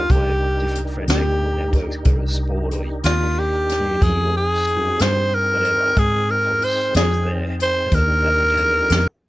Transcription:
0.00 0.12 F4 medium
0.09 1.05 C2 medium
0.09 3.98 D4 medium
0.09 3.97 D#4 medium
0.09 3.98 G4 medium
0.09 0.82 G4 medium
0.09 3.97 A#4 medium
0.09 kick medium
0.09 closed hi-hat medium
0.75 closed hi-hat medium
1.08 2.03 D2 medium
1.08 1.78 G4 medium
1.08 snare medium
1.08 closed hi-hat medium
1.73 kick medium
1.73 closed hi-hat soft
2.05 3.01 C2 medium
2.05 kick medium
2.05 closed hi-hat medium
2.71 closed hi-hat soft
3.04 3.99 D#2 medium
3.04 3.40 F4 medium
3.04 snare loud
3.04 closed hi-hat medium
3.39 4.05 G4 medium
3.69 snare soft
3.69 closed hi-hat medium
4.01 4.97 F2 medium
4.01 4.34 A3 medium
4.01 4.34 C#4 medium
4.01 4.34 E4 medium
4.01 4.34 G#4 medium
4.01 4.35 G#4 medium
4.01 kick medium
4.01 closed hi-hat medium
4.34 7.89 C4 medium
4.34 7.89 D#4 medium
4.34 7.90 G#4 medium
4.34 5.03 G#4 medium
4.34 7.90 G5 medium
4.67 closed hi-hat medium
4.99 5.95 G2 medium
4.99 5.36 C5 medium
4.99 snare medium
4.99 closed hi-hat medium
5.34 6.00 A#4 medium
5.65 closed hi-hat soft
5.97 6.92 G#2 medium
5.97 6.32 G#4 medium
5.97 kick medium
5.97 closed hi-hat medium
6.31 6.66 A#4 medium
6.62 6.95 C5 medium
6.62 closed hi-hat soft
6.94 7.90 F2 medium
6.94 7.31 G#4 medium
6.94 snare loud
6.94 closed hi-hat medium
7.60 7.96 C5 medium
7.60 closed hi-hat medium
7.91 8.87 D#2 medium
7.91 9.08 D4 medium
7.91 9.08 D#4 medium
7.91 9.08 G4 medium
7.91 9.08 A#4 medium
7.91 kick medium
7.91 closed hi-hat medium
8.57 closed hi-hat soft
8.90 9.08 F2 medium
8.90 snare medium
8.90 closed hi-hat medium

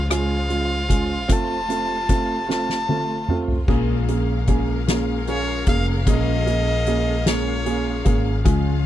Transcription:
0.00 1.29 C#2 medium
0.00 1.28 C#3 medium
0.00 3.64 F3 medium
0.00 1.28 G#3 medium
0.00 3.65 F4 medium
0.10 0.36 G#3 medium
0.10 0.36 C#4 medium
0.10 0.36 F4 medium
0.10 1.33 F5 medium
0.10 cross-stick medium
0.10 closed hi-hat medium
0.49 0.76 G#3 medium
0.49 0.76 C#4 medium
0.49 0.76 F4 medium
0.49 closed hi-hat soft
0.89 1.15 G#3 medium
0.89 1.15 C#4 medium
0.89 1.15 F4 medium
0.89 kick medium
0.89 closed hi-hat medium
1.28 3.64 F1 medium
1.28 3.65 C3 medium
1.28 3.65 A3 medium
1.28 1.55 A3 medium
1.28 1.55 C4 medium
1.28 1.55 F4 medium
1.28 2.50 A5 medium
1.28 kick medium
1.28 closed hi-hat medium
1.69 1.95 A3 medium
1.69 1.95 C4 medium
1.69 1.95 F4 medium
1.69 closed hi-hat soft
2.09 2.35 A3 medium
2.09 2.35 C4 medium
2.09 2.35 F4 medium
2.09 kick medium
2.09 cross-stick soft
2.09 closed hi-hat medium
2.48 2.75 A3 medium
2.48 2.75 C4 medium
2.48 2.75 F4 medium
2.48 3.36 A5 medium
2.48 snare soft
2.69 snare medium
2.89 3.14 A3 medium
2.89 3.15 C4 medium
2.89 3.15 F4 medium
2.89 high tom medium
3.28 3.55 A3 medium
3.28 3.55 C4 medium
3.28 3.55 F4 medium
3.28 mid tom medium
3.48 floor tom medium
3.68 5.63 A#1 medium
3.68 4.08 A#2 medium
3.68 4.08 F3 medium
3.68 4.08 G#3 medium
3.68 3.94 A#3 medium
3.68 8.85 C#4 medium
3.68 3.94 C#4 medium
3.68 4.08 C#4 medium
3.68 4.06 F4 medium
3.68 3.94 G#4 medium
3.68 8.85 G#4 medium
3.68 8.42 A#4 medium
3.68 8.41 F5 medium
3.68 kick loud
3.68 crash medium
4.08 4.47 G#3 soft
4.08 4.34 A#3 medium
4.08 4.34 C#4 medium
4.08 4.48 C#4 soft
4.08 4.48 F4 soft
4.08 4.34 G#4 medium
4.08 closed hi-hat soft
4.47 4.87 F3 medium
4.47 4.87 G#3 medium
4.47 4.74 A#3 medium
4.47 4.74 C#4 medium
4.47 4.87 C#4 medium
4.47 4.86 F4 medium
4.47 4.74 G#4 medium
4.47 kick medium
4.47 closed hi-hat soft
4.87 5.28 A#2 medium
4.87 5.25 F3 medium
4.87 5.26 G#3 medium
4.87 5.14 A#3 medium
4.87 5.27 C#4 medium
4.87 5.14 C#4 medium
4.87 5.27 F4 medium
4.87 5.14 G#4 medium
4.87 snare loud
4.87 closed hi-hat medium
5.26 5.67 F3 medium
5.26 5.67 G#3 medium
5.26 5.53 C#4 medium
5.26 5.67 C#4 medium
5.26 5.66 F4 medium
5.26 5.54 G#4 medium
5.26 5.65 C#5 medium
5.26 closed hi-hat soft
5.66 6.04 F1 medium
5.66 6.06 G#3 soft
5.66 5.93 A#3 medium
5.66 5.93 C#4 medium
5.66 6.07 F4 medium
5.66 5.93 G#4 medium
5.66 5.86 F5 medium
5.66 kick medium
5.66 closed hi-hat medium
6.06 8.02 A#1 medium
6.06 6.46 A#2 medium
6.06 6.47 F3 medium
6.06 6.47 G#3 medium
6.06 6.32 A#3 medium
6.06 6.33 C#4 medium
6.06 6.46 C#4 medium
6.06 6.45 F4 medium
6.06 6.33 G#4 medium
6.06 7.30 D#5 medium
6.06 kick loud
6.06 closed hi-hat medium
6.46 6.72 A#3 medium
6.46 6.72 C#4 medium
6.46 6.86 F4 soft
6.46 6.72 G#4 medium
6.46 closed hi-hat medium
6.86 7.26 F3 medium
6.86 7.25 G#3 medium
6.86 7.13 A#3 medium
6.86 7.13 C#4 medium
6.86 7.25 C#4 medium
6.86 7.25 F4 medium
6.86 7.13 G#4 medium
6.86 closed hi-hat soft
7.26 7.67 A#2 medium
7.26 7.64 F3 medium
7.26 7.65 G#3 medium
7.26 7.52 A#3 medium
7.26 7.66 C#4 medium
7.26 7.52 C#4 medium
7.26 7.66 F4 medium
7.26 7.52 G#4 medium
7.26 8.17 C#5 medium
7.26 snare loud
7.26 closed hi-hat medium
7.65 8.05 F3 medium
7.65 8.06 G#3 medium
7.65 7.91 A#3 medium
7.65 7.92 C#4 medium
7.65 8.05 C#4 medium
7.65 8.04 F4 medium
7.65 7.92 G#4 medium
7.65 closed hi-hat soft
8.05 8.43 G#1 medium
8.05 8.44 G#3 soft
8.05 8.31 A#3 medium
8.05 8.31 C#4 medium
8.05 8.45 C#4 soft
8.05 8.45 F4 medium
8.05 8.31 G#4 medium
8.05 kick medium
8.05 closed hi-hat medium
8.45 8.85 C#2 medium
8.45 8.85 C#3 medium
8.45 8.85 F3 medium
8.45 8.71 G#3 medium
8.45 8.85 G#3 medium
8.45 8.71 C#4 medium
8.45 8.85 C#4 medium
8.45 8.71 F4 medium
8.45 8.85 F4 medium
8.45 8.84 F4 loud
8.45 8.85 F5 medium
8.45 kick loud
8.45 closed hi-hat medium

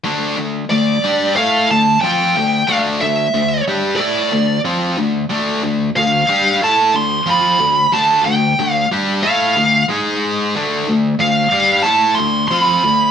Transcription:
0.04 0.36 D3 medium
0.04 0.36 A3 medium
0.04 0.37 D4 medium
0.37 0.63 D3 medium
0.37 0.64 A3 medium
0.70 0.97 D3 medium
0.70 0.97 A3 medium
0.70 1.36 D5 medium
1.04 1.35 G3 medium
1.04 1.36 D4 loud
1.04 1.36 G4 medium
1.36 1.68 A3 loud
1.36 1.69 E4 medium
1.36 1.69 A4 loud
1.36 1.70 F5 medium
1.70 1.96 D3 medium
1.70 1.96 A3 medium
1.70 2.01 A5 loud
2.01 2.34 F3 medium
2.01 2.34 C4 medium
2.01 2.35 F4 medium
2.01 2.63 G5 loud
2.36 2.62 D3 medium
2.36 2.62 A3 medium
2.68 3.00 D3 medium
2.68 3.00 A3 loud
2.68 3.00 D4 loud
2.68 2.76 F5 medium
3.01 3.27 D3 medium
3.01 3.27 A3 medium
3.01 3.62 E5 medium
3.34 3.60 D3 medium
3.34 3.60 A3 medium
3.68 3.99 G3 medium
3.68 3.99 D4 medium
3.68 3.99 G4 medium
3.96 4.31 A3 medium
3.96 4.31 E4 loud
3.96 4.59 D5 loud
4.01 4.32 A4 loud
4.32 4.58 D3 medium
4.32 4.58 A3 medium
4.65 4.96 F3 medium
4.65 4.97 C4 loud
4.65 4.97 F4 medium
4.98 5.24 D3 medium
4.98 5.24 A3 medium
5.30 5.62 D3 loud
5.30 5.62 A3 medium
5.30 5.62 D4 loud
5.63 5.89 D3 medium
5.63 5.89 A3 medium
5.96 6.22 D3 medium
5.96 6.23 A3 medium
5.96 6.63 F5 medium
6.29 6.60 G3 medium
6.29 6.61 D4 medium
6.29 6.61 G4 medium
6.62 6.93 A3 loud
6.62 6.93 E4 loud
6.62 6.94 A4 loud
6.62 6.96 A5 medium
6.94 7.20 D3 medium
6.94 7.21 A3 medium
6.94 7.29 C6 loud
7.26 7.58 F3 medium
7.26 7.59 C4 loud
7.26 7.59 F4 medium
7.26 7.96 B5 medium
7.59 7.86 D3 medium
7.59 7.86 A3 medium
7.92 8.24 D3 medium
7.92 8.24 A3 loud
7.92 8.25 D4 medium
7.92 8.25 A5 medium
8.25 8.52 D3 medium
8.25 8.52 A3 medium
8.25 8.71 G5 medium
8.59 8.85 D3 medium
8.59 8.85 A3 medium
8.71 8.87 F5 medium
8.92 9.23 G3 medium
8.92 9.23 D4 medium
8.92 9.24 G4 medium
9.23 9.55 A3 medium
9.23 9.55 E4 loud
9.23 9.56 A4 loud
9.23 9.85 F5 loud
9.56 9.82 D3 medium
9.56 9.83 A3 medium
9.89 10.54 G#3 medium
9.89 10.54 D#4 medium
9.89 10.54 G#4 loud
10.55 10.87 D3 medium
10.55 10.87 A3 medium
10.55 10.87 D4 loud
10.88 11.14 D3 medium
10.88 11.14 A3 medium
11.19 11.46 D3 medium
11.19 11.46 A3 medium
11.19 11.88 F5 medium
11.52 11.84 G3 medium
11.52 11.84 D4 medium
11.52 11.85 G4 medium
11.83 12.17 A3 medium
11.83 12.17 E4 loud
11.83 12.17 A4 loud
11.83 12.14 A5 medium
12.15 12.45 D3 medium
12.15 12.45 A3 medium
12.15 12.48 C6 loud
12.48 12.83 F3 medium
12.48 12.83 C4 medium
12.48 12.83 F4 loud
12.48 13.11 B5 medium
12.84 13.10 D3 medium
12.84 13.10 A3 medium

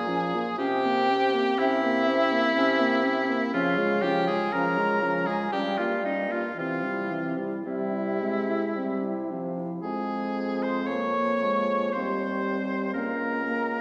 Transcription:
0.00 0.46 A#2 medium
0.00 0.10 F4 medium
0.00 0.58 G#4 medium
0.00 0.59 G#5 medium
0.08 0.36 F3 medium
0.08 0.36 C#4 medium
0.34 0.58 A#3 medium
0.34 0.59 F4 medium
0.58 1.46 C3 medium
0.58 0.86 C4 medium
0.58 0.86 C#4 medium
0.58 1.60 G4 loud
0.58 1.61 G5 medium
0.84 1.11 A#3 medium
0.84 1.11 C4 medium
1.10 1.35 C4 medium
1.10 1.36 C#4 medium
1.34 1.58 A#3 medium
1.34 1.59 C4 medium
1.59 2.45 C3 medium
1.59 1.85 C4 medium
1.59 1.86 C#4 medium
1.59 3.53 E4 loud
1.59 3.29 E5 loud
1.84 2.10 A#3 medium
1.84 2.11 C4 medium
2.08 2.33 C4 medium
2.08 2.36 C#4 medium
2.32 2.56 A#3 medium
2.32 2.56 C4 medium
2.56 3.42 C3 medium
2.56 2.82 C4 medium
2.56 2.83 C#4 medium
2.81 3.06 A#3 medium
2.81 3.07 C4 medium
3.04 3.31 C4 medium
3.04 3.31 C#4 medium
3.29 3.54 A#3 medium
3.29 3.53 C4 medium
3.53 4.41 C#3 medium
3.53 3.79 F3 medium
3.53 3.80 C#4 medium
3.53 4.04 F4 loud
3.53 4.05 F5 medium
3.78 4.05 G#3 medium
3.78 4.06 F4 medium
4.02 4.30 F3 medium
4.02 4.31 C#4 medium
4.02 4.27 G4 medium
4.02 4.30 G5 medium
4.27 4.53 G#3 medium
4.27 4.53 F4 medium
4.27 4.54 G#4 medium
4.27 4.54 G#5 medium
4.53 5.41 C#3 medium
4.53 4.78 F3 medium
4.53 4.80 C#4 medium
4.53 5.28 A#4 loud
4.53 5.27 A#5 loud
4.77 5.04 G#3 medium
4.77 5.04 F4 medium
5.02 5.28 F3 medium
5.02 5.30 C#4 soft
5.26 5.51 G#3 medium
5.26 5.53 F4 medium
5.26 5.51 G#4 medium
5.26 5.54 G#5 medium
5.52 6.44 G2 medium
5.52 5.80 G3 soft
5.52 5.81 C#4 medium
5.52 5.79 G4 medium
5.52 5.82 G5 medium
5.78 6.04 A#3 soft
5.78 6.04 F4 medium
5.78 6.08 F4 medium
5.78 6.06 F5 medium
6.03 6.30 G3 soft
6.03 6.35 C#4 soft
6.03 6.33 D#4 medium
6.03 6.33 D#5 medium
6.29 6.55 A#3 soft
6.29 6.57 F4 medium
6.29 6.57 F5 medium
6.33 6.58 F4 soft
6.55 7.53 C3 medium
6.55 6.84 E3 soft
6.55 7.35 F4 medium
6.55 7.34 F5 medium
6.60 6.87 C4 soft
6.83 7.11 G3 soft
6.83 7.14 E4 soft
7.10 7.39 E3 soft
7.10 7.40 C4 soft
7.37 7.63 G3 soft
7.37 7.66 E4 soft
7.64 8.63 C3 medium
7.64 8.21 G3 medium
7.64 7.95 C4 soft
7.64 9.27 E4 medium
7.64 9.27 E5 medium
7.93 8.23 E4 soft
8.20 8.77 G#3 medium
8.20 8.50 C4 soft
8.49 8.76 E4 soft
8.76 9.71 C3 soft
8.76 9.14 G3 medium
8.76 9.05 C4 soft
9.03 9.33 E4 soft
9.31 9.82 F3 soft
9.31 9.60 C4 soft
9.58 9.85 E4 soft
9.82 11.90 F2 medium
9.82 10.91 G#3 soft
9.82 10.64 G#4 medium
9.82 10.66 G#5 medium
9.86 10.93 C4 soft
10.63 10.88 C5 medium
10.63 10.88 C6 medium
10.87 11.44 A#3 medium
10.87 11.95 C#5 medium
10.87 11.96 C#6 medium
10.92 11.97 A#3 medium
11.43 11.93 G#3 soft
11.93 12.92 D#2 medium
11.93 12.96 G3 medium
11.93 12.97 C4 medium
11.93 12.93 C5 medium
11.93 12.95 C6 medium
12.94 13.80 C#2 medium
12.94 13.44 A#3 medium
12.94 13.78 C#4 soft
12.94 13.80 A#4 medium
12.94 13.80 A#5 medium
13.44 13.80 A#3 medium

